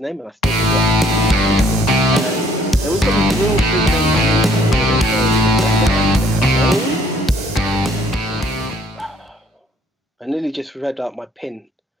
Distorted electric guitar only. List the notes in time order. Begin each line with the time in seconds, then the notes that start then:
0.44 A2
1.30 G2
1.60 A2
1.88 C3
3.03 G2
3.30 A2
3.59 A2
3.87 D#3
4.16 A2
4.45 A2
4.73 C3
5.01 A2
5.86 G2
6.15 A2
6.43 C3
7.57 G2
7.85 A2
8.13 A2
8.42 C3
8.69 A2
8.98 G2
9.27 A2